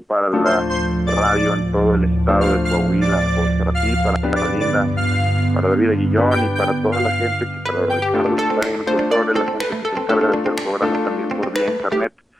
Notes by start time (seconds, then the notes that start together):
0.33 D2 A2 F3 A3 D4 F4 A4
0.45 C5
0.70 C5
1.07 D5
2.28 A3 D4 F4 C5
2.41 F5
2.65 F5
3.01 D5
3.75 F5
4.23 G2 D3 B3 D4 G4 B4
4.36 D5
4.60 D5
4.97 F5
6.18 B3 D4 G4 B4
6.31 G5
6.55 G5
6.92 F5
7.65 B4
7.89 G5
8.02 G4
8.13 A3 D4 F4 A4
8.26 A3 D4 F4 A4, muted clean electric guitar stroke
8.38 D4 A4
8.50 C4
8.62 D4, finger snap
8.75 muted clean electric guitar stroke
8.87 A3 D4 F4 A4 C5
8.99 D4
9.11 D5, muted clean electric guitar stroke
9.35 C4 A4
9.48 C4
9.60 B4, finger snap
9.72 A3
9.85 A4, muted clean electric guitar stroke
9.97 C4
10.09 A3 D4 F4 G4 A4
10.21 A3 D4 F4 A4, muted clean electric guitar stroke
10.34 D4
10.46 C4
10.58 D4, finger snap
10.70 muted clean electric guitar stroke
10.82 A3 D4 F4 A4
10.95 D4
11.07 muted clean electric guitar stroke
11.31 C4
11.43 C4
11.56 B4, finger snap
11.68 A3
11.80 muted clean electric guitar stroke
11.92 A3 G4